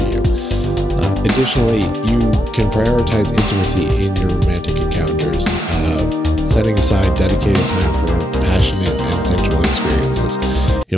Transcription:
Already playing: analog synth pad B3 G4 D5
0.00 soft synth lead F4
0.12 analog synth bass G1, closed hi-hat
0.25 analog synth bass G1, kick, closed hi-hat
0.38 closed hi-hat
0.51 analog synth bass G1, soft synth lead F4, closed hi-hat
0.64 analog synth bass G1, closed hi-hat
0.77 analog synth bass G1, closed hi-hat
0.90 analog synth bass G1, closed hi-hat
1.03 analog synth bass G2, soft synth lead D4, closed hi-hat
1.16 analog synth bass G1, closed hi-hat
1.29 analog synth bass G1, snare, closed hi-hat
1.42 closed hi-hat
1.55 analog synth bass G1, soft synth lead D4, closed hi-hat
1.68 analog synth bass G1, closed hi-hat
1.81 analog synth bass F1, closed hi-hat
1.94 closed hi-hat
2.07 analog synth bass G1, closed hi-hat
2.20 analog synth bass G1, closed hi-hat
2.33 analog synth bass D#1, analog synth pad D#3 A#3, soft synth lead A#4, kick, closed hi-hat
2.47 closed hi-hat
2.60 analog synth bass D#1, closed hi-hat
2.72 analog synth bass D#1, closed hi-hat
2.85 analog synth bass D#1, closed hi-hat
2.99 analog synth bass D#1, closed hi-hat
3.12 analog synth bass D#2, closed hi-hat
3.25 analog synth bass D#1, closed hi-hat
3.38 analog synth bass D#1, soft synth lead G4, snare, closed hi-hat
3.51 closed hi-hat
3.64 analog synth bass D#1, closed hi-hat
3.77 analog synth bass D#1, closed hi-hat
3.90 analog synth bass A#1, kick, closed hi-hat
4.03 closed hi-hat
4.16 analog synth bass D#1, soft synth lead G4, closed hi-hat
4.29 analog synth bass D#1, closed hi-hat
4.42 analog synth bass D#1, kick, closed hi-hat
4.55 closed hi-hat
4.68 analog synth bass D#1, soft synth lead G4, closed hi-hat
4.81 analog synth bass D#1, closed hi-hat
4.94 analog synth bass D#1, closed hi-hat
5.07 analog synth bass D#1, closed hi-hat
5.20 analog synth bass D#2, soft synth lead F4, closed hi-hat
5.33 analog synth bass D#1, closed hi-hat
5.46 analog synth bass D#1, snare, closed hi-hat
5.59 closed hi-hat
5.73 analog synth bass D#1, soft synth lead D#4, closed hi-hat
5.86 analog synth bass D#1, closed hi-hat
5.99 analog synth bass D#1, closed hi-hat
6.12 closed hi-hat
6.25 analog synth bass D#2, closed hi-hat
6.38 analog synth bass D#1, closed hi-hat
6.51 analog synth bass C2, analog synth pad C3 G3 D#4, analog polysynth A#3 D#4 G4 C5, soft synth lead C5, kick, closed hi-hat
6.64 closed hi-hat
6.77 analog synth bass C2, closed hi-hat
6.90 analog synth bass C2, analog polysynth A#3 D#4 G4 C5, closed hi-hat
7.03 analog synth bass C2, closed hi-hat
7.16 analog synth bass C2, closed hi-hat
7.29 analog synth bass G1, analog polysynth A#3 D#4 G4 C5, closed hi-hat
7.42 analog synth bass C2, closed hi-hat
7.55 analog synth bass C2, soft synth lead A#4, snare, closed hi-hat
7.68 analog polysynth A#3 D#4 G4 A#4, closed hi-hat
7.81 analog synth bass C2, closed hi-hat
7.94 analog synth bass C2, closed hi-hat
8.07 analog synth bass A#1, analog polysynth A#3 D#4 G4 C5, closed hi-hat
8.20 closed hi-hat
8.33 analog synth bass C2, soft synth lead A#4, closed hi-hat
8.47 analog synth bass C2, closed hi-hat
8.59 analog synth bass C2, analog polysynth A#3 D#4 G4 C5, kick, closed hi-hat
8.73 closed hi-hat
8.86 analog synth bass C2, soft synth lead A#4, closed hi-hat
8.99 analog synth bass C2, analog polysynth A#3 D#4 G4 C5, closed hi-hat
9.12 analog synth bass C2, closed hi-hat
9.25 analog synth bass C2, closed hi-hat
9.38 analog synth bass G1, analog polysynth A#3 D#4 G4 C5, soft synth lead G4, closed hi-hat
9.51 analog synth bass C2, closed hi-hat
9.64 analog synth bass C2, snare, closed hi-hat
9.77 analog polysynth A#3 D#4 G4 A#4, closed hi-hat
9.90 analog synth bass C2, soft synth lead G4, closed hi-hat
10.03 analog synth bass C2, closed hi-hat
10.16 analog synth bass A#1, analog polysynth A#3 D#4 G4 C5, closed hi-hat
10.29 closed hi-hat
10.42 analog synth bass C2, closed hi-hat
10.55 analog synth bass C2, closed hi-hat
10.68 analog synth bass C2, analog polysynth A#3 D#4 G4 C5, soft synth lead C5, kick, closed hi-hat

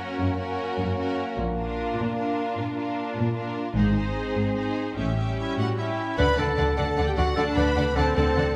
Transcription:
Already playing: french horn section A#3 C#4, viola section C#4, violin section F#4 A#4
0.20 cello section F#2
0.38 viola section C#4, violin section F#4 A#4
0.80 cello section F#2
0.98 viola section C#4, violin section F#4 A#4
1.38 double bass section A#1, cello section A#2, french horn section D4
1.57 viola section D4, violin section F4 A#4
1.98 cello section A#2
2.17 viola section D4, violin section F4 A#4
2.58 cello section A#2
2.77 viola section D4, violin section F4 A#4
3.16 cello section A#2
3.36 viola section D4, violin section F4 A#4
3.75 double bass section G#1, cello section G#2, french horn section G#3 C4, viola section D#4, violin section G#4 C5
3.94 viola section D#4, violin section G#4 C5
4.36 cello section G#2
4.55 viola section D#4, violin section G#4 C5
4.95 double bass section A1, cello section A2, french horn section G3 C#4, viola section C#4, violin section G4 E5
5.16 viola section C#4, violin section G4 E5
5.38 clarinet E4, violin section E5
5.57 cello section A2, clarinet F#4, violin section F#5
5.77 viola section C#4, clarinet E4, violin section G4 E5
6.17 double bass section D2, cello section D3, clarinet B4, violin section D5 F#5 B5
6.36 double bass section D2, cello section D3, clarinet A4, violin section D5 F#5 A5
6.56 double bass section D2, cello section D3, violin section D5 F#5
6.77 double bass section D2, cello section D3, clarinet A4, violin section D5 F#5 A5
6.97 double bass section D2, cello section D3, violin section D5 F#5
7.06 clarinet G4, violin section G5
7.16 double bass section D2, cello section D3, clarinet F#4, violin section D5 F#5
7.36 double bass section D2, cello section D3, viola section D4, clarinet A4, violin section D5 F#5 A5
7.56 double bass section D2, cello section D3, clarinet B4, violin section D5 F#5 B5
7.76 double bass section D2, cello section D3, violin section D5 F#5
7.96 double bass section D2, cello section D3, viola section C4, clarinet A4, violin section D5 F#5 A5
8.16 double bass section D2, cello section D3, clarinet A4, violin section D5 F#5 A5
8.36 double bass section D2, cello section D3, violin section D5 F#5

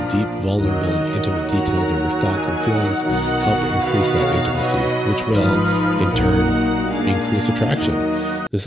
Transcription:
Already playing: double bass section A#1, cello section A#2, french horn section F3 D4, viola section F3 D4, clarinet D4, violin section F4 D5 A#5, flute section F6
0.14 clarinet F4
0.56 cello section D#2, double bass section D#2, french horn section F#3 D#4, viola section F#3 D#4, clarinet D#4, violin section F#4 A#4 D#5, flute section F#6
1.04 viola section F#3
1.49 viola section F#4, violin section A#4 A#5
1.91 viola section F#4
2.29 viola section D#4, violin section F#4 A#4 G#5
2.68 violin section F#5
3.05 double bass section B1, cello section B2, viola section D#3 D#4, french horn section F#3 D#4, violin section F#4 F#5
3.44 viola section F#4
3.82 viola section D#3, violin section B4 F5
4.20 violin section C#5
4.56 viola section F#3 F#4, violin section F#4 B4 D#5
5.32 double bass section G#1, cello section G#2, viola section F3 D#4, french horn section F3 D#4, clarinet D#4, violin section F4 B4, flute section F6
6.11 double bass section A#1, cello section A#2, french horn section F#3 D#4, viola section A#3 D#4, clarinet D#4, violin section F#4 A#4 F#5, flute section F#6
6.90 french horn section G#3 D4, viola section A#3 D4, clarinet D4, violin section G#4 A#4 F5, flute section G#6
7.75 double bass section D#2, cello section D#3, french horn section F#3 D#4, viola section A#3 D#4, clarinet D#4, violin section F#4 A#4 D#5, flute section F#6

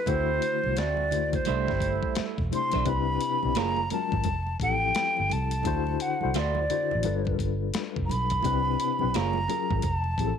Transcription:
Already playing: flute B4
0.06 fingered electric bass D2, tine electric piano D3 A3 E4 F#4 B4, horn section A3 C4 E4, flute C5, kick, closed hi-hat, muted conga, low conga
0.15 tine electric piano C5
0.42 closed hi-hat
0.64 fingered electric bass C2, high conga
0.76 fingered electric bass D2, horn section A3 C4 F#4, flute D5, snare, closed hi-hat, muted conga
0.97 muted conga, high conga
1.11 tine electric piano D3 A3 E4 F#4 C5, closed hi-hat, low conga
1.33 flute C5, kick, closed hi-hat, low conga
1.45 horn section G3 A3 E4, clean electric guitar A3 D4 E4 C5, closed hi-hat, muted conga, high conga
1.49 fingered electric bass C2
1.67 fingered electric bass G1, kick, snare, muted conga
1.80 kick, closed hi-hat, high conga
2.03 kick
2.15 muted fingered electric bass stroke, snare, closed hi-hat, high conga
2.38 fingered electric bass E1, kick, muted conga
2.50 tine electric piano C3 A3 D4 E4 C5, closed hi-hat, high conga
2.55 flute C6
2.72 fingered electric bass B1, clean electric guitar A3 D4 E4 C5, kick, snare, closed hi-hat
2.85 fingered electric bass C2, tine electric piano C3 C4 D4 E4 B4, flute B5, kick, closed hi-hat, muted conga, low conga
3.21 closed hi-hat
3.42 fingered electric bass B1, tine electric piano C3 C4 D4 E4 D5, high conga
3.55 fingered electric bass F#1, clean electric guitar A#3 F4 G#4 C#5, flute A#5, snare, closed hi-hat, muted conga
3.76 muted conga, high conga
3.90 tine electric piano F#3 G#3 C#4 F4 A#4, flute A5, closed hi-hat, low conga
4.12 fingered electric bass G#1, kick, low conga
4.24 fingered electric bass F1, kick, closed hi-hat, muted conga, high conga
4.46 muted conga
4.60 fingered electric bass A1, tine electric piano F3 C4 E4 G4 A4, flute G5, kick, closed hi-hat, high conga
4.95 snare, closed hi-hat, muted conga, high conga
5.17 fingered electric bass G1, muted conga
5.30 fingered electric bass C2, flute A5, closed hi-hat, high conga
5.51 closed hi-hat
5.63 fingered electric bass D2, tine electric piano D3 D4 E4 F#4, kick, closed hi-hat, muted conga, low conga
5.67 tine electric piano C5
5.87 muted conga
6.00 flute F#5, closed hi-hat
6.21 fingered electric bass C2, tine electric piano D3 D4 E4 F#4 C5, high conga
6.34 fingered electric bass D2, clean electric guitar A3 E4 F#4 C5, flute D5, snare, closed hi-hat, muted conga
6.55 muted conga, high conga
6.70 tine electric piano D3 D4 E4 F#4 C5, closed hi-hat, low conga
6.91 fingered electric bass A1, low conga
7.03 tine electric piano G3 D4 F4 A4 B4, closed hi-hat, muted conga, high conga
7.08 fingered electric bass G1
7.25 kick, muted conga
7.39 fingered electric bass G1, kick, closed hi-hat, high conga
7.74 snare, closed hi-hat, muted conga, high conga
7.96 fingered electric bass F1, kick, muted conga
8.06 flute A#5, high conga
8.11 fingered electric bass B1, flute B5, closed hi-hat
8.30 kick, closed hi-hat
8.42 fingered electric bass C2, tine electric piano C3 C4 D4 E4 B4, kick, closed hi-hat, muted conga, low conga
8.65 muted conga
8.80 closed hi-hat
8.99 tine electric piano C3 C4 D4 E4 B4, high conga
9.03 fingered electric bass B1
9.14 fingered electric bass F#1, clean electric guitar A#3 F4 G#4 C#5, flute A#5, snare, closed hi-hat
9.33 muted conga, high conga
9.48 tine electric piano F#3 C#4 F4 G#4 A#4, closed hi-hat, low conga
9.71 fingered electric bass G#1, kick, low conga
9.82 fingered electric bass F1, flute A5, kick, closed hi-hat, muted conga, high conga
10.04 muted conga
10.18 fingered electric bass A1, tine electric piano F3 C4 E4 G4 G#4, kick, closed hi-hat, high conga
10.27 tine electric piano A4

